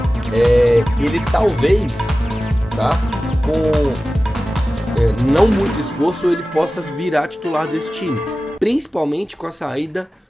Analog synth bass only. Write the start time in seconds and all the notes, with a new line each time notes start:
0.15 A#1
0.25 A1
0.35 A1
0.56 A1
0.66 A1
0.76 A1
0.97 A1
1.07 G1
1.17 A1
1.38 A1
1.48 A1
1.58 A1
1.79 A1
1.89 A1
1.99 A1
2.20 A1
2.30 A1
2.41 A1
2.61 A1
2.71 A1
2.82 A1
3.02 A1
3.13 A1
3.23 A1
3.43 A#1
3.54 A1
3.64 A1
3.84 A1
3.95 A1
4.05 A1
4.26 A1
4.36 G1
4.46 A1
4.67 A1
4.77 A1
4.87 A1
5.08 A1
5.18 A1
5.28 A1
5.49 A1
5.59 G1
5.69 A1